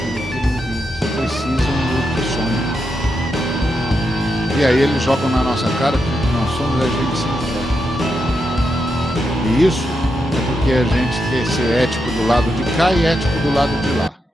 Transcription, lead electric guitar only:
0.00 0.14 B5 loud
0.17 0.30 D6 medium
0.32 0.58 A5 loud
0.59 1.14 G5 medium
1.18 1.29 E5 medium
1.31 1.58 E5 loud
1.58 2.15 A5 loud
2.16 2.70 G5 medium
2.75 3.29 B5 loud
3.34 3.59 G5 loud
3.60 4.66 G5 medium
4.70 4.77 F#5 medium
4.78 5.05 G5 medium
5.07 5.94 E5 medium
5.95 7.42 D5 medium
7.44 8.02 D5 medium
8.02 9.14 E5 medium
10.92 11.46 A5 medium
11.48 11.76 G5 medium
11.76 12.04 A#5 medium
12.05 12.33 B5 loud
12.34 12.42 A5 medium
12.63 12.71 G5 medium
12.93 14.08 G5 medium

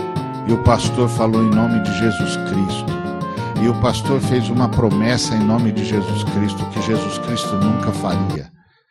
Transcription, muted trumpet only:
0.00 0.49 A4 medium
0.50 0.87 A#4 medium
0.85 1.17 G#4 medium
1.18 1.25 G#4 medium
1.34 1.55 C#5 loud
1.53 1.85 F5 loud
1.86 2.50 F5 loud
2.53 2.85 G#4 medium
2.88 3.19 F4 medium
3.21 3.37 C5 loud
3.38 3.54 A#4 medium
3.56 3.90 G4 loud
3.88 4.03 A4 medium
4.04 4.12 A#4 medium
4.22 4.54 G4 medium
4.55 4.74 G4 medium
4.73 4.90 A#4 medium
4.90 5.12 C5 medium
5.24 5.62 A4 medium
5.91 6.28 A#4 medium
6.26 6.59 A4 medium
6.60 6.68 A4 medium
6.76 6.92 C5 medium
6.93 7.25 D5 loud
7.27 7.92 D5 loud
7.95 8.33 G4 medium
8.31 8.36 F4 medium

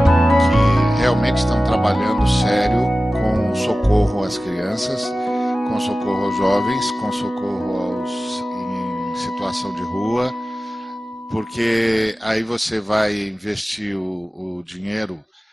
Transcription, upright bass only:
0.05 0.49 E2 loud
0.53 0.96 A1 loud
1.01 1.67 B1 medium
1.72 1.93 F#2 medium
2.18 2.40 B1 medium
2.65 3.32 B1 medium
3.35 3.57 F#2 medium
3.83 4.05 A1 medium

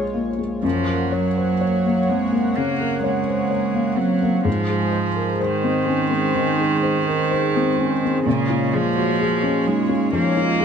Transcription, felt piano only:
0.00 0.60 A#1 soft
0.00 0.29 G#3 soft
0.00 0.67 F4 soft
0.00 0.67 C5 soft
0.00 0.67 C#5 soft
0.14 0.39 A#3 soft
0.39 0.64 G#3 soft
0.63 2.52 F#2 soft
0.87 1.26 A#4 soft
1.12 1.51 C#5 soft
1.37 1.61 C5 soft
1.61 1.99 C#5 soft
1.86 2.24 A#3 soft
2.09 2.33 C4 soft
2.32 2.70 A#3 soft
2.57 2.95 C#3 soft
2.81 3.19 A#4 soft
3.04 3.42 C#5 soft
3.28 3.52 C5 soft
3.50 3.89 C#5 soft
3.75 4.13 A#3 soft
3.97 4.21 C4 soft
4.22 4.46 A#3 soft
4.45 6.31 G#2 medium
4.69 5.08 G#4 soft
4.92 5.31 C5 soft
5.16 5.40 A#4 soft
5.41 5.79 C5 soft
5.63 6.02 C4 soft
5.86 6.11 C#4 soft
6.10 6.49 C4 soft
6.34 6.73 D#3 soft
6.58 6.97 G#4 soft
6.83 7.21 C5 soft
7.08 7.31 A#4 soft
7.31 7.69 C5 soft
7.56 7.93 C4 soft
7.79 8.02 C#4 soft
8.04 8.27 C4 soft
8.26 10.11 A#2 medium
8.50 8.87 F4 soft
8.74 9.11 G#4 soft
8.96 9.20 F#4 soft
9.21 9.58 G#4 medium
9.43 9.81 C#4 soft
9.66 9.90 D#4 soft
9.89 10.27 C#4 soft
10.13 10.51 F3 soft
10.37 10.64 F4 soft
10.60 10.64 G#4 medium

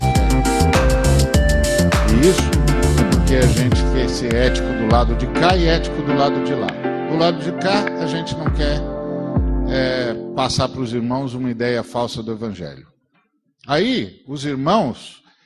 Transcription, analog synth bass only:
0.01 0.10 C2 loud
0.15 0.21 C3 medium
0.30 0.40 C3 loud
0.60 0.70 E2 medium
0.75 0.94 C2 loud
1.05 1.24 C#2 medium
1.34 1.63 D2 loud
1.79 1.89 F2 medium
2.09 2.18 D2 medium
2.38 2.48 D2 medium
2.53 2.72 D3 loud
2.83 3.02 D2 loud
3.12 3.32 F2 medium
3.42 3.52 C#2 loud

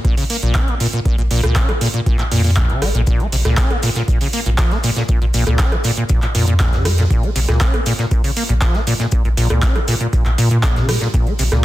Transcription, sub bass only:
0.43 0.53 A#1 loud
1.18 1.28 A#1 medium
1.31 1.41 A#1 medium
1.43 1.54 C#2 medium
2.06 2.17 A#1 medium
2.31 2.66 F2 medium
2.82 2.92 G#1 loud
2.95 3.05 A#1 medium
3.07 3.18 A#1 loud
3.32 3.43 A#1 medium
3.45 3.55 C#2 medium
4.46 4.56 A#1 loud
5.22 5.32 A#1 medium
5.34 5.45 A#1 medium
5.47 5.57 C#2 medium
6.10 6.20 A#1 medium
6.35 6.69 F2 medium
6.73 7.07 F2 medium
7.10 7.21 A#1 loud
7.36 7.46 A#1 medium
7.48 7.59 C#2 medium
8.49 8.60 A#1 loud
9.25 9.35 A#1 medium
9.37 9.48 A#1 medium
9.50 9.60 C#2 medium
10.26 10.36 A#1 loud
10.38 10.98 A#2 medium
11.14 11.24 A#1 loud
11.39 11.50 A#1 medium
11.52 11.62 C#2 medium

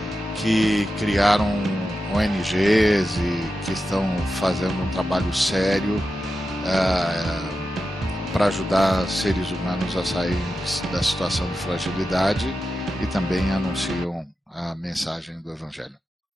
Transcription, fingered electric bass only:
0.11 0.34 A1 medium
0.38 0.60 A1 medium
0.63 0.86 A1 medium
0.88 1.11 A1 medium
1.13 1.36 A1 medium
1.38 1.61 A1 medium
1.65 1.87 A1 medium
1.90 2.13 A1 medium
2.15 2.38 G1 loud
2.40 2.63 G1 medium
2.65 2.89 G1 medium
2.90 3.14 G1 medium
3.16 3.40 G1 medium
3.42 3.65 G1 medium
3.67 3.91 G1 loud
3.93 4.16 B1 medium
4.18 4.42 C2 loud
4.44 4.67 C2 medium
4.70 4.93 C2 medium
4.95 5.18 C2 medium
5.20 5.44 C2 loud
5.47 5.70 C2 medium
5.73 5.96 C2 loud
5.97 6.21 D2 medium
6.23 6.46 D2 loud
6.50 6.72 D2 medium
6.74 6.97 D2 medium
6.99 7.23 D2 medium
7.25 7.48 D2 loud
7.51 7.74 D2 medium
7.77 8.00 G1 loud
8.02 8.25 A1 medium
8.28 8.51 A1 loud
8.54 8.77 A1 medium
8.78 9.02 A1 medium
9.03 9.27 A1 medium
9.29 9.53 A1 loud
9.55 9.78 A1 medium
9.80 10.04 A1 loud
10.05 10.29 A1 medium
10.32 10.55 G1 medium
10.56 10.80 G1 medium
10.82 11.06 G1 medium
11.08 11.31 G1 medium
11.34 11.57 G1 medium
11.60 11.83 G1 medium
11.85 12.09 G1 loud
12.10 12.34 G1 loud
12.36 12.59 C2 loud
12.62 12.85 C2 medium
12.88 13.11 C2 medium
13.13 13.36 C2 medium
13.38 13.61 C2 medium
13.65 13.88 C2 medium
13.89 14.05 C2 loud

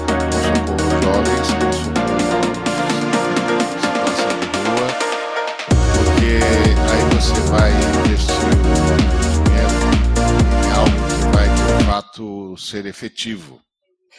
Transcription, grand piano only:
0.08 0.40 F#3 medium
0.08 0.41 A#3 medium
0.08 0.41 C#4 medium
0.08 0.41 D#4 medium
0.43 0.51 F#3 medium
0.43 0.51 A#3 medium
0.43 0.51 C#4 medium
0.43 0.52 D#4 loud
0.90 0.98 F#3 medium
0.90 0.98 A#3 medium
0.90 0.98 C#4 medium
0.90 0.98 D#4 medium
1.25 1.58 F#3 medium
1.25 1.58 A#3 medium
1.25 1.58 C#4 medium
1.25 1.58 F#4 loud
1.60 1.68 F#3 loud
1.60 1.68 A#3 medium
1.60 1.68 C#4 medium
1.60 1.69 F#4 loud
1.95 2.28 F3 medium
1.95 2.28 A#3 medium
1.95 2.28 D4 medium
1.95 2.29 F4 loud
2.30 2.38 F3 medium
2.30 2.39 A#3 medium
2.30 2.39 D4 medium
2.30 2.39 F4 loud
2.77 2.85 F3 medium
2.77 2.85 A#3 medium
2.77 2.86 D4 medium
2.77 2.86 F4 medium
3.12 3.45 F3 medium
3.12 3.45 A#3 medium
3.12 3.45 D4 medium
3.12 3.46 A#4 loud
3.48 3.56 F3 loud
3.48 3.56 A#3 medium
3.48 3.56 D4 medium
3.48 3.56 A#4 loud
3.83 4.15 F3 medium
3.83 4.16 A#3 medium
3.83 4.16 D4 medium
3.83 4.16 F4 loud
4.18 4.26 F3 medium
4.18 4.26 A#3 medium
4.18 4.26 D4 medium
4.18 4.26 F4 loud
4.65 4.73 F3 medium
4.65 4.73 A#3 medium
4.65 4.73 D4 medium
4.65 4.73 F4 medium
5.00 5.33 F3 medium
5.00 5.33 A#3 medium
5.00 5.33 D4 medium
5.00 5.33 A#4 loud
5.35 5.43 F3 loud
5.35 5.43 A#3 medium
5.35 5.44 D4 medium
5.35 5.44 A#4 loud

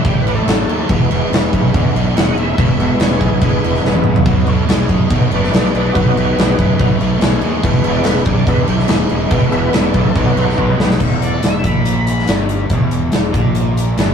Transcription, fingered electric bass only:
0.05 0.21 A1 loud
0.23 0.41 A1 medium
0.46 0.63 A1 medium
0.67 0.84 D#2 medium
0.90 1.06 E1 loud
1.11 1.27 E1 medium
1.31 1.48 E1 medium
1.52 1.69 B1 medium
1.74 1.90 E2 medium
1.94 2.11 B1 medium
2.15 2.31 E1 loud
2.35 2.52 E1 medium
2.58 2.74 E1 loud
2.77 2.94 E1 medium
2.99 3.16 E1 medium
3.21 3.37 B1 medium
3.42 3.58 E1 medium
3.63 3.79 E1 medium
3.85 4.01 E1 medium
4.05 4.21 E1 medium
4.26 4.42 B1 medium
4.47 4.64 B1 medium
4.68 4.85 B1 medium
4.89 5.06 F#2 medium
5.10 5.27 B2 loud
5.30 5.47 F#1 medium
5.52 5.68 B1 medium
5.73 5.90 B1 medium
5.96 6.12 B1 loud
6.16 6.32 B1 medium
6.37 6.54 B1 medium
6.58 6.74 F#2 medium
6.80 6.96 B1 loud
7.00 7.17 B1 medium
7.21 7.38 B1 medium
7.42 7.58 D#2 medium
7.64 7.80 E1 loud
7.84 8.00 E1 medium
8.04 8.21 E1 medium
8.26 8.43 B1 medium
8.47 8.64 E2 loud
8.68 8.85 B1 medium
8.88 9.05 E1 medium
9.11 9.27 E1 medium
9.31 9.48 E1 loud
9.51 9.68 E1 medium
9.74 9.90 E1 medium
9.94 10.11 B1 medium
10.16 10.32 B1 loud
10.36 10.53 B1 medium
10.58 10.75 B1 loud
10.78 10.95 B1 medium
11.01 11.40 E1 medium
11.43 11.63 E1 medium
11.64 12.24 A#1 medium
12.27 12.67 G1 medium
12.70 13.10 E1 medium
13.14 13.33 E1 medium
13.33 13.94 A#1 medium
13.97 14.14 G1 medium

